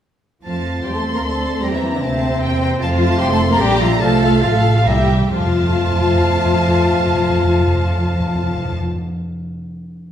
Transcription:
0.43 double bass section F2, cello section F3, french horn section A3 C4, viola section F4, clarinet C5, violin section F5 A5, oboe A5
0.83 double bass section E2, cello section G3, viola section G4, flute section C5, violin section G5 C6
0.93 cello section A3, viola section A4, violin section A5
1.13 cello section A#3, viola section A#4, violin section A#5
1.22 double bass section D2, cello section A3, viola section A4, clarinet C5, flute section D5, oboe A5, violin section A5
1.63 double bass section E2, cello section G3, french horn section A#3, viola section G4, clarinet C5, flute section C5, violin section G5 A#5, oboe A#5
1.72 cello section E3, viola section E4, violin section E5
1.92 cello section D3, viola section D4, violin section D5
2.02 double bass section D2, cello section C3, viola section C4, clarinet C5, violin section C5 A5, flute section E5, oboe A#5
2.41 double bass section E2, violin section G5, flute section G5
2.61 violin section G5
2.81 double bass section F2, cello section F3, french horn section A3 C4, viola section F4, clarinet C5, flute section F5, violin section F5 A5, oboe A5
3.00 violin section A5
3.19 double bass section F1, cello section G3, viola section G4, violin section G5 C6
3.30 cello section A3, viola section A4, violin section A5
3.49 cello section A#3, viola section A#4, violin section A#5
3.59 double bass section A#1, cello section G3, french horn section A#3 D4, viola section G4, clarinet D5, flute section D5, violin section G5 A#5, oboe A#5
3.80 cello section F3, viola section F4, clarinet E5, violin section F5
4.00 double bass section C2, cello section A3, french horn section A3 F4, viola section A4, flute section C5, clarinet F5, oboe A5, violin section A5
4.22 violin section F5
4.42 double bass section A1, cello section F3, viola section F4, clarinet F5, flute section F5, violin section F5, oboe A5
4.54 cello section A3, viola section A4, violin section A5
4.75 cello section F3, viola section F4, violin section F5
4.86 double bass section C2, timpani C3, cello section G3, french horn section A#3 E4, viola section G4, flute section E5, violin section E5 G5, clarinet E5, oboe A#5
4.95 timpani C3
5.05 timpani C3
5.12 timpani C3
5.21 timpani C3
5.31 double bass section F2, timpani F2, cello section F3, french horn section A3 F4, viola section F4, clarinet C5, violin section F5 A5, oboe F5, flute section A5
5.39 timpani F2
5.46 timpani F2
5.54 timpani F2
5.62 timpani F2
5.69 timpani F2
5.77 timpani F2
5.84 timpani F2
5.92 timpani F2
5.99 timpani F2
6.08 timpani F2
6.15 timpani F2
6.23 timpani F2
6.30 timpani F2
6.38 timpani F2
6.45 timpani F2
6.53 timpani F2
6.60 timpani F2
6.68 timpani F2
6.76 timpani F2
6.84 timpani F2
6.92 timpani F2
7.00 timpani F2
7.06 timpani F2
7.14 timpani F2
7.21 timpani F2
7.29 timpani F2
7.36 timpani F2
7.44 timpani F2
7.51 timpani F2
7.59 timpani F2
7.67 timpani F2
7.74 timpani F2
7.82 timpani F2
7.90 timpani F2
7.98 timpani F2
8.05 timpani F2
8.13 timpani F2
8.20 timpani F2
8.27 timpani F2
8.35 timpani F2
8.43 timpani F2
8.49 timpani F2
8.57 timpani F2
8.65 timpani F2
8.72 timpani F2
8.80 timpani F2
8.87 timpani F2
8.94 timpani F2

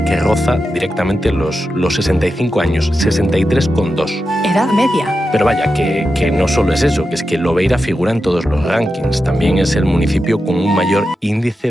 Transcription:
Already playing: analog synth bass D#2, analog synth pad C#3 F#3 F4, tine electric piano F#3 C#4 D#4 F4 A#4, flute F5
0.65 synth pluck D#5
0.90 synth pluck G#5
1.04 analog synth bass C#2
1.25 analog synth bass C#2
1.85 analog synth bass D#2
2.06 analog synth bass D#2
2.64 analog synth bass D#2
3.01 analog synth bass E2, analog synth pad D3 G3 F#4, tine electric piano G3 D4 E4
3.06 tine electric piano F#4 B4
4.27 flute A5
4.66 flute B5
5.06 flute G5
5.27 flute F#5
5.44 analog synth bass D2
5.66 analog synth bass D2
5.83 tine electric piano E3 G3 D4 F#4 B4, flute F5
6.05 analog synth bass C#2
6.21 analog synth bass D2, analog synth pad C3 F3, tine electric piano A3 C4 D4, synth pluck D5
6.26 tine electric piano F4 C5
7.44 analog synth bass C2
7.65 analog synth bass C2
8.24 analog synth bass D2
8.46 analog synth bass D2
8.64 tine electric piano G4 E5
8.86 tine electric piano B4 G5
9.04 analog synth bass C2, synth pluck B4
9.26 tine electric piano A4 F5
9.41 analog synth bass C#2, tine electric piano G#3 C#4 D#4, analog synth pad B3 D#4
9.47 tine electric piano E3 B4
10.24 synth pluck D#5
10.50 synth pluck F#5
10.66 flute A#5
11.06 flute B5

